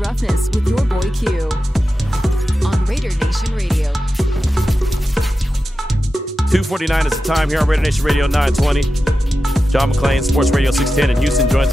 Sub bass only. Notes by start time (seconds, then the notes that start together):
0.05 F#1
0.53 C#2
1.02 F#1
1.51 F#1
2.00 F#1
2.48 C#2
2.97 F#1
3.46 F#1
3.95 F#1
4.43 C#2
4.92 F#1
5.41 F#1
5.90 F#1
6.39 C#2
6.87 F#1
7.36 F#1
7.85 F#1
8.34 C#2
8.83 F#1
9.31 F#1
9.80 F#1
10.29 C#2
10.78 F#1
11.27 F#1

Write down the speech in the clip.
Roughness with your boy Q on Raider Nation Radio. 249 is the time here on Raider Nation Radio 920. John McClain, Sports Radio 610 in Houston, joins